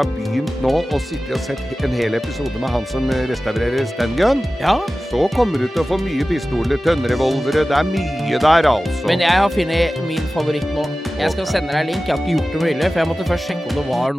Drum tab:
CC |----------------|----------------|----------------|----------------|
HH |x-x-x-x-x-x-x-x-|x-x-x-x-x-x-x-x-|x-x-x-x-x-x-x-x-|x-x-x-x-x-x-x-x-|
CP |----------------|----------------|----------------|----------------|
SD |----o-------o---|----o-------o---|----o-------o---|----o-----------|
T1 |----------------|----------------|----------------|--------oo------|
T2 |----------------|----------------|----------------|----------o-----|
FT |----------------|----------------|----------------|--------------oo|
BD |o---o---o---o---|o---o---o---o---|o---o---o---o---|o---o---o---o---|

CC |x---------------|----------------|----------------|----------------|
HH |x-x-x-x-x-x-x-x-|x-x-x-x-x-x-x-x-|x-x-x-x-x-x-x-x-|x-x-x-x-x-x-x-o-|
CP |----x-------x---|----x-------x---|----x-------x---|----x-------x---|
SD |----o-------o---|----o-------o---|----o-------o---|----o-------o---|
T1 |----------------|----------------|----------------|----------------|
T2 |----------------|----------------|----------------|----------------|
FT |----------------|----------------|----------------|----------------|
BD |o---o---o---o---|o---o---o---o---|o---o---o---o---|o---o---o---o---|